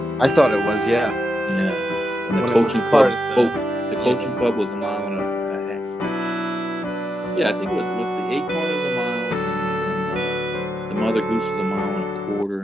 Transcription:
Already playing: E2 E3 G3 E4 C5
0.25 G3 E4 G4
0.66 G3 E4 F#5
1.08 G3 E4 C5
1.70 B4
1.90 G3 E4 B4
2.30 G2 D3 G3 D4 A4 B4
2.74 G4
3.54 G3 D4 E4
3.95 G3 D4 B4
4.37 G3 D4 B4
4.81 D4
5.18 G3 D4 G4
6.00 B2 F#3 D4 E4 B4
6.83 F#3 D4 B4
7.24 F#3 D4 D5
7.65 F#3 D4 F#4 B4
8.48 F#3 D4 B4
9.31 D2 A2 F#3 D4 A4
10.12 F#3 D4 F#4 B4
10.53 F#3 D4 C5
10.96 F#3 D4 A4 C5
11.77 F#3 D4 A4

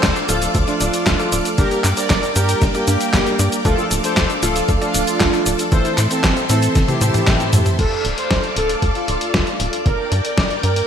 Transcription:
Already playing: A4 C5 D5 F5 D6
0.03 D2 D5, kick, snare, clap, closed hi-hat, cabasa
0.16 D4, closed hi-hat, cabasa
0.29 D1 F3 A3 D4 F4 A4, closed hi-hat, cabasa
0.42 closed hi-hat, cabasa
0.55 D2 A4, kick, closed hi-hat, cabasa
0.68 F3 A3 D4 F4 A4 D5, closed hi-hat, cabasa
0.81 D1 D4, closed hi-hat, cabasa
0.94 closed hi-hat, cabasa
1.07 D2 F3 A3 D4 F4 A4, kick, snare, clap, closed hi-hat, cabasa
1.19 A4, closed hi-hat, cabasa
1.32 D1 D5, closed hi-hat, cabasa
1.45 closed hi-hat, cabasa
1.58 G1 G3 A#3 D4 G4 A#4 D5 G5, kick, closed hi-hat, cabasa
1.71 G4, closed hi-hat, cabasa
1.84 G2 A#4, clap, closed hi-hat, cabasa
1.97 G3 A#3 D4 A#4 C5 D5, closed hi-hat, cabasa
2.10 G1 D5, kick, snare, clap, closed hi-hat, cabasa
2.23 D4, closed hi-hat, cabasa
2.36 G2 G3 A#3 D4 G4 A#4, closed hi-hat, cabasa
2.49 closed hi-hat, cabasa
2.62 G1 A#4, kick, snare, closed hi-hat, cabasa
2.75 G3 A#3 D4 G4 A#4 D5, closed hi-hat, cabasa
2.88 G2 D4, closed hi-hat, cabasa
3.01 closed hi-hat, cabasa
3.13 G1 G3 A#3 D4 G4 A#4, kick, snare, clap, closed hi-hat, cabasa
3.26 A#4, closed hi-hat, cabasa
3.39 G2 D5, closed hi-hat, cabasa
3.52 closed hi-hat, cabasa
3.65 D2 F3 A3 D4 F4 A4 D5 F5, kick, closed hi-hat, cabasa
3.78 F4, cabasa
3.91 D1 A4, closed hi-hat, cabasa
4.04 F3 A3 D4 A4 C5, closed hi-hat, cabasa
4.17 D2 D5, kick, snare, clap, closed hi-hat, cabasa
4.30 D4, closed hi-hat, cabasa
4.43 D1 F3 A3 D4 F4 A4, closed hi-hat, cabasa
4.56 closed hi-hat, cabasa
4.69 D2 A4, kick, closed hi-hat, cabasa
4.81 F3 A3 D4 F4 A4 D5, closed hi-hat, cabasa
4.94 D1 D4, closed hi-hat, cabasa
5.07 closed hi-hat, cabasa
5.20 D2 F3 A3 D4 F4 A4, kick, snare, clap, closed hi-hat, cabasa
5.33 A4, closed hi-hat, cabasa
5.46 D1 D5, closed hi-hat, cabasa
5.59 closed hi-hat, cabasa
5.72 A1 E3 A3 C4 A4 C5 E5 C6, kick, closed hi-hat, cabasa
5.85 E4, closed hi-hat, cabasa
5.98 A2 A4, clap, closed hi-hat, cabasa
6.11 E3 A3 C4 A4 C5, closed hi-hat, cabasa
6.24 A1 C5, kick, snare, clap, closed hi-hat, cabasa
6.37 C4, closed hi-hat, cabasa
6.50 A2 E3 A3 C4 E4 A4, closed hi-hat, cabasa
6.62 closed hi-hat, cabasa
6.75 A1 A4, kick, snare, closed hi-hat, high tom, cabasa
6.88 E3 A3 C4 E4 G4 A4 C5, closed hi-hat, high tom, cabasa
7.01 A2 C5, closed hi-hat, cabasa
7.14 closed hi-hat, mid tom, cabasa
7.27 A1 E3 A3 C4 A4, kick, snare, clap, closed hi-hat, mid tom, cabasa
7.40 E5, closed hi-hat, cabasa
7.53 A2 C5, closed hi-hat, mid tom, cabasa
7.66 closed hi-hat, mid tom, cabasa
7.79 D2 A4 D5 F5 D6, kick, closed hi-hat, crash
8.05 D1, closed hi-hat
8.18 C5, closed hi-hat
8.31 D2, kick, snare, closed hi-hat
8.44 closed hi-hat
8.56 D1 A4, closed hi-hat
8.69 closed hi-hat
8.82 D2, kick, closed hi-hat
8.95 F4, closed hi-hat
9.08 D1, closed hi-hat
9.21 closed hi-hat
9.34 D2, kick, snare, closed hi-hat
9.47 closed hi-hat
9.60 D1, closed hi-hat
9.73 closed hi-hat
9.86 G1 A#4 G5 D6, kick, closed hi-hat
10.12 G2, closed hi-hat
10.25 D5, closed hi-hat
10.38 G1, kick, snare, closed hi-hat
10.50 closed hi-hat
10.63 G2 A#4, closed hi-hat
10.76 closed hi-hat

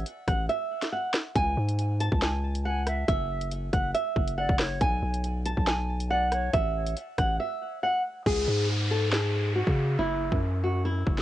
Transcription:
0.06 closed hi-hat
0.28 A1 F#5, kick, cross-stick, closed hi-hat
0.49 E5, closed hi-hat
0.82 snare, closed hi-hat
0.92 F#5
1.14 cross-stick, snare, closed hi-hat
1.35 C#2 G#5, kick, closed hi-hat
1.57 G#2
1.69 closed hi-hat
1.79 closed hi-hat
2.00 A5, closed hi-hat
2.12 C#2, kick
2.22 G#5, snare, closed hi-hat
2.55 closed hi-hat
2.65 F#5 G#5
2.87 E5, cross-stick, closed hi-hat
3.08 F#1 E5, kick, closed hi-hat
3.41 closed hi-hat
3.51 closed hi-hat
3.73 F#1 F#5, kick, closed hi-hat
3.94 E5, closed hi-hat
4.16 F#1, kick
4.28 closed hi-hat
4.38 D5 F#5
4.49 F#1, kick
4.59 C#5, cross-stick, snare, open hi-hat
4.81 B1 G#5, kick, closed hi-hat
5.02 B1
5.14 closed hi-hat
5.24 closed hi-hat
5.46 A5, closed hi-hat
5.57 B1, kick
5.67 G#5, snare, closed hi-hat
6.00 closed hi-hat
6.10 D5 F#5
6.32 C#5, cross-stick, closed hi-hat
6.54 A1 E5, kick, closed hi-hat
6.87 closed hi-hat
6.97 closed hi-hat
7.18 A1 F#5, kick, cross-stick, closed hi-hat
7.40 E5
7.83 F#5
8.26 C#2 G#4, kick, crash, downlifter
8.48 G#2
8.91 A4
9.12 G#4, snare
9.56 F#4
9.67 C#3, kick
9.99 F#1 E4
10.32 F#2, kick
10.64 F#4
10.85 E4
11.07 F#1, kick
11.18 snare

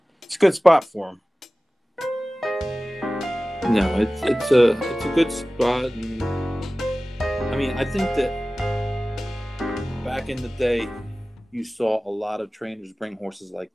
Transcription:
0.22 closed hi-hat
0.81 closed hi-hat
1.42 closed hi-hat
1.98 B4 C5, closed hi-hat
2.43 G#4 C5 D#5
2.61 F1, kick, ride
3.02 G#3 C4 D#4 G4
3.21 F5, hi-hat pedal, ride
3.61 C#2 A#3 C4 F#4 A#4 G#5, ride
3.80 D2 A4 C5 F#5, kick, ride
4.23 E5
4.40 D5, cross-stick, hi-hat pedal, ride
4.81 F4 A#4 C#5, snare, ride
5.00 G1 A#3 C#4 F4 A4, kick, ride
5.61 hi-hat pedal, ride
6.03 ride
6.20 F#1 A#3 C#4 E4 F#4, kick, ride
6.61 snare
6.79 C5, cross-stick, hi-hat pedal, ride
7.20 G#4 C5 D#5, kick, ride
7.38 F1 G#3 C4 D#4 G4
7.98 G#4 C5 F5, hi-hat pedal, ride
8.57 G#1 G#4 F5, kick, ride
8.62 C5
9.17 cross-stick, hi-hat pedal, ride
9.59 G#3 C4 D#4 G4, ride
9.76 F1, kick, ride
10.18 ride
10.37 F#1, hi-hat pedal, ride
10.79 G#3 C4 D#4 G4
10.97 G#1, floor tom
11.37 floor tom
11.57 snare, hi-hat pedal
11.96 E1, snare

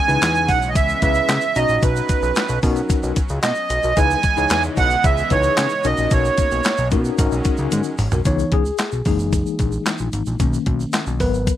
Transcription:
Already playing: C#3 E3 G#3 B3 C#4 G#5
0.08 C#2 D#4 E4 G#4 B4, shaker
0.22 E2, snare, clap, closed hi-hat, shaker
0.35 shaker
0.48 B1 F#5, kick, open hi-hat, shaker
0.62 shaker
0.69 D#5
0.75 C#2 E5, kick, closed hi-hat, shaker
0.89 shaker
1.02 C#2 C#4 E4 G#4 B4 E5, kick, closed hi-hat, shaker
1.14 shaker
1.29 C#3, snare, clap, closed hi-hat, shaker
1.41 shaker
1.55 B1 F#3 C#4 D#4 F#4 D#5 A#5, closed hi-hat, shaker
1.69 A#1, shaker
1.82 B1 B4, kick, closed hi-hat, shaker
1.96 shaker
2.09 kick, closed hi-hat, shaker
2.23 B1, shaker
2.35 snare, clap, closed hi-hat, shaker
2.49 B1, shaker
2.63 B2 C#4 D#4 F#4 A#4, kick, open hi-hat, shaker
2.76 shaker
2.90 kick, closed hi-hat, shaker
3.03 B1, shaker
3.16 kick, closed hi-hat, shaker
3.29 C#2, shaker
3.43 B2 D#5, snare, clap, closed hi-hat, shaker
3.55 shaker
3.70 B1, closed hi-hat, shaker
3.83 B1 F#4 A#4, shaker
3.97 C#2 C#3 E3 G#3 B3 D#4 E4 G#4 B4 D#5 G#5, kick, closed hi-hat, shaker
4.10 shaker
4.23 kick, closed hi-hat, shaker
4.37 C#2 D#4 E4 G#4 C#5, shaker
4.50 E2 G#5, snare, clap, closed hi-hat, shaker
4.63 shaker
4.77 B1 F#5, kick, open hi-hat, shaker
4.90 shaker
5.04 C#2 E5, kick, closed hi-hat, shaker
5.17 shaker
5.30 C#2 D#4 E4 G#4 B4 C#5, kick, closed hi-hat, shaker
5.43 shaker
5.57 C#3, snare, clap, closed hi-hat, shaker
5.69 shaker
5.84 B1 A#3 C#4 D#4 F#4 A#4 D#5, closed hi-hat, shaker
5.97 A#1, shaker
6.11 B1 C#5, kick, closed hi-hat, shaker
6.25 shaker
6.38 kick, closed hi-hat, shaker
6.51 B1, shaker
6.64 snare, clap, closed hi-hat, shaker
6.77 B1, shaker
6.91 B2 C#4 D#4 F#4 A#4, kick, closed hi-hat, shaker
7.05 shaker
7.18 G#1 F#3 G#3 C#4 D#4 F#4 A#4, kick, closed hi-hat, shaker
7.32 B1, shaker
7.45 kick, closed hi-hat, shaker
7.57 C#2, shaker
7.72 G#2, closed hi-hat, high tom, shaker
7.83 shaker
7.98 G#1, mid tom, open hi-hat, shaker
8.11 B1 F#4 A#4, floor tom, shaker
8.25 C#2 E3 B3 D#4 C#5, kick, closed hi-hat, shaker
8.39 shaker
8.52 C#2 G#4, kick, closed hi-hat
8.65 shaker
8.78 snare, clap, closed hi-hat, shaker
8.92 B1, shaker
9.05 F#1 E3 G#3 A#3 D#4 G#4, kick, open hi-hat, shaker
9.19 shaker
9.33 kick, closed hi-hat, shaker
9.46 shaker
9.59 A#1, kick, closed hi-hat, shaker
9.72 shaker
9.86 snare, clap, closed hi-hat, shaker
9.98 A#1, shaker
10.13 G#1, closed hi-hat, shaker
10.26 A#1, shaker
10.40 B1 D#3 A#3 C#4, kick, closed hi-hat, shaker
10.54 shaker
10.66 B1, kick, closed hi-hat
10.80 shaker
10.93 snare, clap, closed hi-hat, shaker
11.06 B1, shaker
11.20 G#1 F#3 B3 A#4 B4, kick, open hi-hat, shaker
11.34 shaker
11.47 kick, closed hi-hat, shaker

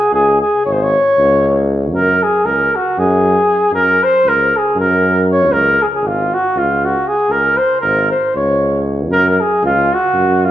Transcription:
Already playing: G#4
0.12 C#2 G#4
0.41 G#4
0.65 G#1 C#5
0.73 C5
0.83 C#5
1.18 C#2
1.92 F#2 A#4
2.23 G#4
2.44 C#2 A#4
2.76 F#4
2.98 F#2 G#4
3.72 F#2 A#4
4.04 C5
4.24 C#2
4.28 A#4
4.57 G#4
4.76 F#2
4.80 A#4
5.32 C#5
5.49 C#2 A#4
5.82 G#4
5.95 G#4
6.01 G#1
6.07 F4
6.34 F#4
6.55 C#2 F4
6.85 F#4
7.08 G#4
7.29 C#2 A#4
7.57 C5
7.81 G#1 A#4
8.11 C5
8.35 C#2 C#5
9.09 F#2 A#4
9.29 A#4
9.41 G#4
9.63 C#2 F4
9.94 F#4
10.14 F#2
10.45 F4

